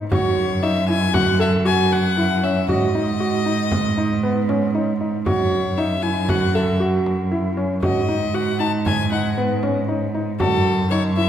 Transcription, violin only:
0.11 C#5
0.63 E5
0.89 G#5
1.15 F#5
1.41 E5
1.66 G#5
1.92 F#5
2.44 E5
2.69 D#5
5.27 C#5
5.77 E5
6.02 G#5
6.29 F#5
6.55 E5
7.83 D#5
8.34 F#5
8.60 A5
8.86 G#5
9.13 F#5
10.40 A4
10.91 C#5
11.16 E5

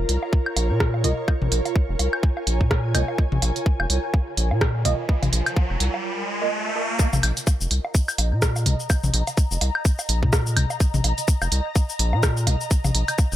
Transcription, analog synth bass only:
0.09 C2
0.57 A#1
0.70 A#2
1.04 C2
1.42 A#1
1.52 A#1
1.89 F1
1.99 C2
2.47 A#1
2.61 A#2
2.95 C2
3.32 A#1
3.42 A#1
3.80 F1
3.90 C2
4.37 A#1
4.51 A#2
4.85 C2
5.23 A#1
5.33 A#1
5.70 F1
5.80 C2
7.13 A#1
7.23 A#1
7.61 F1
7.71 C2
8.18 A#1
8.32 A#2
8.66 C2
9.04 A#1
9.14 A#1
9.51 F1
9.61 C2
10.09 A#1
10.23 A#2
10.57 C2
10.94 A#1
11.04 A#1
11.42 F1
11.52 C2
11.99 A#1
12.13 A#2
12.47 C2
12.85 A#1
12.95 A#1
13.32 F1

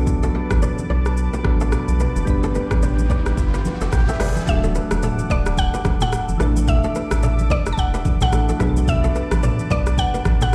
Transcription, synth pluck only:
4.49 E5
5.31 D5
5.59 F#5
6.02 F#5
6.68 E5
7.51 D5
7.73 A5
7.79 F#5
8.22 F#5
8.89 E5
9.71 D5
9.99 F#5
10.42 F#5

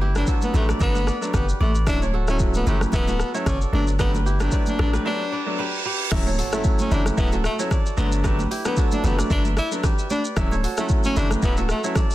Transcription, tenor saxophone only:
0.17 D4
0.43 B3
0.56 A3
0.82 B3
1.35 B3
1.62 A3
1.88 D4
2.29 C#4
2.56 B3
2.68 A3
2.95 B3
3.47 C#4
3.74 D4
4.01 B3
4.42 D4
4.68 D4
4.80 D4
5.07 D4
6.54 A3
6.81 C#4
6.92 D4
7.19 B3
7.45 A3
7.98 B3
8.66 B3
8.93 D4
9.05 B3
9.32 D4
9.58 E4
10.11 D4
10.79 A3
11.05 C#4
11.18 D4
11.44 B3
11.71 A3

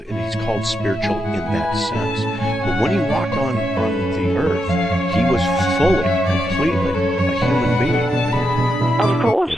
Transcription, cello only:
0.10 A2
0.33 A2
0.56 A2
0.79 A2
1.02 G#2
1.25 G#2
1.49 G#2
1.71 G#2
1.95 A2
2.17 A2
2.41 A2
2.64 A2
2.86 A2
3.09 A2
3.32 A2
3.54 A2
3.76 F#2
3.99 F#2
4.23 F#2
4.45 F#2
4.68 F2
4.90 F2
5.13 F2
5.36 F2
5.59 F#2
5.82 F#2
6.05 F#2
6.27 F#2
6.49 F#2
6.73 F#2
6.95 F#2
7.18 F#2
7.42 B2
7.65 B2
7.89 B2
8.11 B2
8.34 B2
8.57 B2
8.81 B2
9.03 B2
9.26 A2

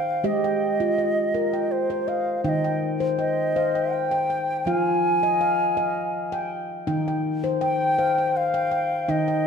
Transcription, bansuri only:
Already playing: F5
0.26 D#5
1.72 C5
2.08 F5
2.44 F5
2.48 D#5
3.19 D#5
3.92 G5
4.65 G#5
7.63 G5
8.37 F5
9.10 D#5

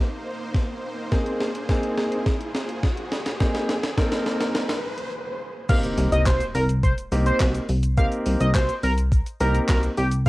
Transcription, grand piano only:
1.12 A#3 C4 D#4 G#4
1.69 A#3 C4 D#4 G#4
3.40 A#3 C4 D#4 G#4
3.98 A#3 C4 D#4 A#4
5.69 A#3 C4 D#4 G4 A#4
7.12 A#3 C4 D#4 G4 A#4
7.97 A#3 C4 D#4 G4 A#4
9.40 A#3 C4 D#4 G4 A#4

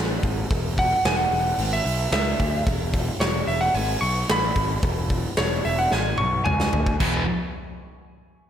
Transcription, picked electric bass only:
Already playing: A1
0.23 G#1
0.51 E1
1.05 E1
1.31 E1
1.58 G#1
1.85 B1
2.12 C#2
2.39 D2
2.67 E1
3.20 E1
3.47 E1
3.74 G#1
4.02 B1
4.30 A1
4.56 G#1
4.83 E1
5.38 E1
5.65 E1
5.92 G#1
6.19 B1
6.46 C#2
6.74 D2
7.00 E1

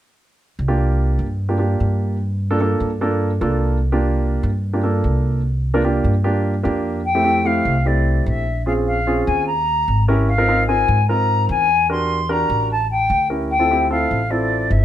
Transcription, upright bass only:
0.59 C2
1.19 G2
1.80 G2
2.80 G2
3.41 C2
4.43 G2
5.04 C2
6.04 G2
6.65 F2
7.65 C2
8.26 A#1
9.27 D#2
9.88 G#1
10.88 G#2
11.49 E2
12.49 A1
13.10 D2
14.11 A1
14.71 G1

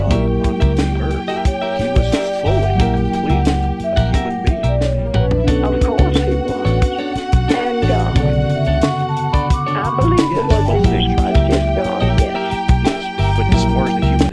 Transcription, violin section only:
0.00 F#5
0.10 G4 G5
4.98 G3 G4
5.06 A#3 A#4
5.15 B3 B4
5.23 C#4 C#5
5.32 D4 D5
5.39 E4 E5
5.48 F#4 F#5
10.34 A3 A4
10.42 B3 B4
10.50 C#4 C#5
10.58 D4 D5
10.67 E4 E5
10.74 F#4 F#5
10.83 G4 G5

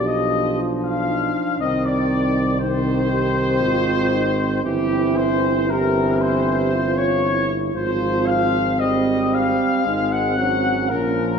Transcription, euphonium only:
Already playing: D4
1.60 C4
2.60 C4
4.64 C4
5.68 C4
7.74 C4
9.86 C4
10.93 C#4

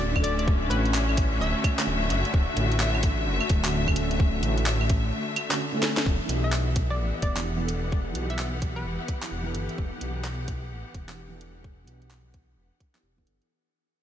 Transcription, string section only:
Already playing: D3 A3 C#4 F#4 E5
6.06 E3
6.23 B3
6.50 F#5
6.69 G4

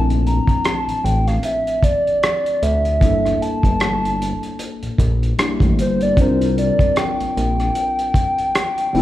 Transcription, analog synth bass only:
Already playing: A#1
0.48 A1
0.87 A1
1.04 A1
2.63 D2
3.02 G1
3.64 G1
4.83 A#1
4.99 A#1
5.61 A1
5.79 G1
6.17 C2
6.80 A#1
7.20 A#1
7.37 A#1
8.94 F1

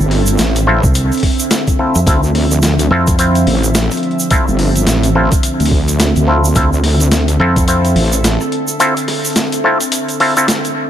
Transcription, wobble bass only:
0.00 G1
0.39 A1
2.07 D2
3.47 A1
4.48 G1
4.87 A1
5.60 D2
6.16 D2
6.55 D2
7.96 A1

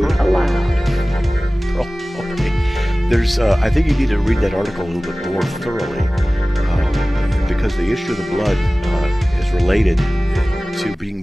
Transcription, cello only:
0.10 F4
1.61 G4
2.37 A4
3.13 F4
3.89 D4
4.66 C4
6.18 D4
7.70 G4
8.46 A4
8.83 A4
9.21 F4
9.97 G4

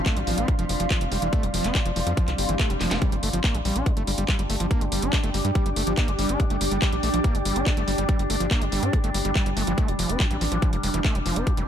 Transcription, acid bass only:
0.06 A3
0.17 F3
0.27 F3
0.38 C4
0.48 F3
0.59 F3
0.69 F3
0.80 F3
0.91 F3
1.01 F3
1.12 G3
1.22 E3
1.33 A3
1.43 F3
1.54 F3
1.64 C4
1.75 F3
1.86 F3
1.96 F3
2.07 F3
2.17 F3
2.28 F3
2.38 G3
2.49 E3
2.59 A3
2.70 F3
2.81 F3
2.91 C4
3.02 G3
3.12 G3
3.23 A3
3.33 F3
3.44 A#3
3.55 G3
3.65 G3
3.76 D4
3.86 G3
3.97 A3
4.07 G3
4.18 G3
4.29 G3
4.39 G3
4.50 A3
4.60 F3
4.71 A#3
4.81 G3
4.92 G3
5.02 D4
5.13 G3
5.24 A3
5.34 G3
5.45 G3
5.55 G3
5.66 G3
5.76 A3
5.87 F3
5.97 A#3
6.08 G3
6.19 G3
6.29 D4
6.40 G3
6.50 A3
6.61 G3
6.71 G3
6.82 G3
6.93 G3
7.03 A3
7.14 F3
7.24 A#3
7.35 G3
7.45 G3
7.56 D4
7.67 G3
7.77 A3
7.88 G3
7.98 G3
8.09 G3
8.19 G3
8.30 A3
8.40 F3
8.51 A#3
8.62 G3
8.72 G3
8.83 D4
8.93 G3
9.04 A3
9.14 G3
9.25 G3
9.36 G3
9.46 G3
9.57 A3
9.67 F3
9.78 A3
9.88 F3
9.99 F3
10.09 C4
10.20 F3
10.31 G3
10.41 F3
10.52 F3
10.62 F3
10.73 F3
10.83 G3
10.94 E3
11.05 A3
11.15 F3
11.26 F3
11.36 C4
11.47 F3
11.57 G3

